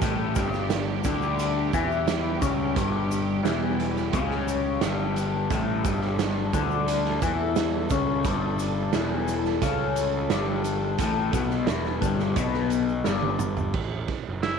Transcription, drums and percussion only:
0.01 kick loud
0.01 closed hi-hat loud
0.01 shaker medium
0.35 kick loud
0.35 snare soft
0.35 closed hi-hat medium
0.35 shaker loud
0.53 snare soft
0.53 shaker soft
0.70 snare loud
0.70 closed hi-hat medium
0.70 shaker medium
1.04 kick medium
1.04 closed hi-hat medium
1.04 shaker medium
1.22 shaker soft
1.39 closed hi-hat medium
1.39 shaker medium
1.73 kick medium
1.73 closed hi-hat medium
1.73 shaker medium
1.92 shaker soft
2.08 snare loud
2.08 closed hi-hat medium
2.08 shaker medium
2.42 kick loud
2.42 closed hi-hat medium
2.42 shaker medium
2.76 kick loud
2.76 closed hi-hat medium
2.76 shaker medium
3.11 closed hi-hat medium
3.11 shaker medium
3.45 snare loud
3.45 closed hi-hat medium
3.45 shaker medium
3.80 closed hi-hat medium
3.96 snare soft
3.96 shaker soft
4.13 kick loud
4.13 closed hi-hat medium
4.13 shaker medium
4.31 snare soft
4.48 closed hi-hat medium
4.48 shaker medium
4.81 snare loud
4.81 closed hi-hat loud
4.81 shaker medium
5.16 closed hi-hat medium
5.16 shaker medium
5.50 kick medium
5.50 closed hi-hat medium
5.50 shaker medium
5.84 kick loud
5.84 closed hi-hat medium
5.84 shaker medium
6.01 snare soft
6.19 snare medium
6.19 closed hi-hat medium
6.19 shaker medium
6.53 kick loud
6.53 closed hi-hat medium
6.53 shaker medium
6.71 shaker soft
6.88 closed hi-hat loud
6.88 shaker medium
7.05 snare soft
7.22 kick medium
7.22 closed hi-hat medium
7.22 shaker medium
7.56 snare loud
7.56 closed hi-hat medium
7.56 shaker medium
7.90 kick loud
7.90 closed hi-hat medium
7.90 shaker medium
8.24 kick loud
8.24 closed hi-hat medium
8.24 shaker medium
8.59 closed hi-hat medium
8.59 shaker medium
8.93 snare medium
8.93 closed hi-hat medium
8.93 shaker medium
9.28 closed hi-hat medium
9.28 shaker medium
9.45 snare soft
9.45 shaker soft
9.62 kick loud
9.62 closed hi-hat medium
9.62 shaker medium
9.96 closed hi-hat medium
9.96 shaker medium
10.30 snare loud
10.30 closed hi-hat medium
10.30 shaker medium
10.64 closed hi-hat medium
10.64 shaker medium
10.98 kick loud
10.98 closed hi-hat loud
10.98 shaker medium
11.33 kick loud
11.33 closed hi-hat medium
11.33 shaker medium
11.50 snare soft
11.50 shaker soft
11.67 snare medium
11.67 closed hi-hat medium
11.67 shaker medium
11.85 snare soft
12.02 kick loud
12.02 closed hi-hat medium
12.02 shaker medium
12.19 snare soft
12.19 shaker soft
12.36 kick loud
12.36 closed hi-hat medium
12.36 shaker medium
12.54 snare soft
12.70 closed hi-hat medium
12.70 shaker medium
12.89 shaker soft
13.04 snare medium
13.04 shaker medium
13.22 high tom medium
13.39 mid tom medium
13.39 shaker loud
13.57 floor tom medium
13.57 shaker soft
13.74 kick loud
13.74 crash medium
14.08 kick medium
14.08 snare soft
14.08 ride medium
14.43 snare loud
14.43 ride medium

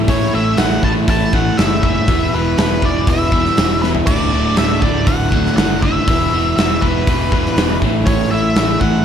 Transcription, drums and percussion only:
0.08 kick loud
0.08 open hi-hat medium
0.57 snare loud
0.57 open hi-hat medium
0.83 kick medium
1.08 kick loud
1.08 open hi-hat medium
1.33 kick medium
1.58 snare loud
1.58 open hi-hat medium
1.83 kick medium
2.08 kick loud
2.08 open hi-hat medium
2.58 snare loud
2.58 open hi-hat medium
2.82 kick medium
3.07 kick loud
3.07 open hi-hat medium
3.32 kick medium
3.45 snare soft
3.57 snare loud
3.57 open hi-hat medium
3.83 snare medium
3.95 floor tom medium
4.07 kick loud
4.07 crash loud
4.56 snare loud
4.56 open hi-hat medium
4.82 kick medium
5.07 kick loud
5.07 open hi-hat medium
5.32 kick medium
5.46 snare soft
5.57 snare loud
5.57 open hi-hat medium
5.82 kick medium
6.08 kick loud
6.08 open hi-hat medium
6.58 snare loud
6.58 open hi-hat medium
6.82 kick medium
7.07 kick loud
7.07 open hi-hat medium
7.32 kick medium
7.46 snare soft
7.57 snare loud
7.57 open hi-hat medium
7.82 kick medium
8.07 kick loud
8.07 open hi-hat medium
8.56 snare loud
8.56 open hi-hat medium
8.81 kick medium

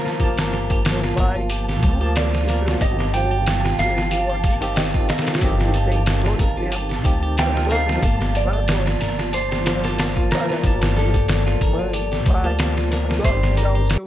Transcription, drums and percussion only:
0.06 snare soft
0.20 kick medium
0.20 closed hi-hat medium
0.38 snare loud
0.38 closed hi-hat medium
0.53 snare soft
0.70 kick medium
0.70 closed hi-hat medium
0.85 snare loud
0.85 closed hi-hat medium
1.04 snare soft
1.17 kick medium
1.17 closed hi-hat medium
1.50 closed hi-hat medium
1.69 snare soft
1.83 kick loud
1.83 closed hi-hat medium
2.16 snare loud
2.16 closed hi-hat medium
2.35 snare soft
2.49 snare soft
2.49 closed hi-hat medium
2.68 snare medium
2.81 kick loud
2.81 closed hi-hat medium
3.00 snare soft
3.14 closed hi-hat medium
3.47 snare loud
3.47 closed hi-hat medium
3.65 snare medium
3.79 snare soft
3.79 closed hi-hat medium
3.98 snare soft
4.11 closed hi-hat medium
4.44 kick loud
4.44 closed hi-hat medium
4.62 closed hi-hat soft
4.76 snare loud
4.76 open hi-hat medium
4.94 kick medium
5.09 snare medium
5.09 closed hi-hat medium
5.18 snare medium
5.18 closed hi-hat medium
5.27 snare medium
5.27 closed hi-hat medium
5.34 snare medium
5.34 closed hi-hat medium
5.41 kick loud
5.41 closed hi-hat medium
5.61 snare soft
5.74 closed hi-hat medium
5.92 closed hi-hat soft
6.06 snare loud
6.06 closed hi-hat loud
6.26 snare soft
6.39 kick loud
6.39 closed hi-hat medium
6.72 closed hi-hat medium
6.91 snare soft
7.05 kick medium
7.05 closed hi-hat medium
7.38 snare loud
7.38 closed hi-hat medium
7.57 snare soft
7.71 snare soft
7.71 closed hi-hat medium
7.89 snare medium
8.03 kick loud
8.03 closed hi-hat medium
8.22 snare soft
8.35 closed hi-hat medium
8.68 snare loud
8.68 closed hi-hat medium
8.87 snare medium
9.01 snare soft
9.01 closed hi-hat medium
9.19 snare medium
9.33 closed hi-hat medium
9.52 snare medium
9.66 snare loud
9.66 closed hi-hat medium
9.85 snare soft
9.99 snare loud
9.99 open hi-hat medium
10.16 kick medium
10.31 snare loud
10.31 closed hi-hat medium
10.50 snare soft
10.64 kick medium
10.64 closed hi-hat medium
10.82 snare loud
10.82 closed hi-hat medium
10.97 snare soft
11.14 kick medium
11.14 closed hi-hat medium
11.28 snare loud
11.28 closed hi-hat medium
11.47 snare soft
11.61 kick loud
11.61 closed hi-hat medium
11.93 closed hi-hat medium
12.13 snare soft
12.26 kick loud
12.26 closed hi-hat medium
12.59 snare loud
12.59 closed hi-hat medium
12.78 snare soft
12.92 snare soft
12.92 closed hi-hat medium
13.11 snare medium
13.24 kick loud
13.24 closed hi-hat medium
13.44 snare soft
13.57 closed hi-hat medium
13.90 snare loud
13.90 closed hi-hat medium

